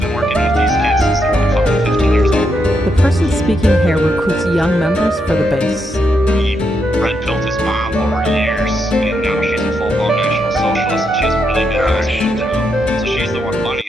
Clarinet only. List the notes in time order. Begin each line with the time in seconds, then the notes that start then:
0.22 D5
0.36 F5
0.56 F#5
0.70 G5
0.81 G#5
0.91 G5
1.01 F5
1.21 D#5
1.34 D5
1.53 C5
1.66 A#4
1.86 G#4
2.00 G4
2.11 G#4
2.22 G4
2.33 F4
2.52 B4
3.67 C5
3.87 A#4
4.65 C5
4.84 D5
4.96 D#5
5.17 D5
5.30 C5
5.95 G4
6.82 B4
7.29 C#5
7.95 D5
8.13 F#5
8.26 D#5
8.47 D5
8.59 D5
8.92 C5
9.12 A#4
9.91 C5
10.09 D5
10.56 G5
10.76 F#5
10.90 E5
11.08 F#5
11.23 E5
11.43 D5
11.56 C#5
11.74 C5
12.39 D5
12.73 C5
13.06 G4
13.18 A#4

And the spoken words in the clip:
been working with these kids since they're like fucking 15 years old. The person speaking here recruits young members for the base. He red pilled his mom over years, and now she's a full blown national socialist, and she has a really good No shit. job. So she's the one funding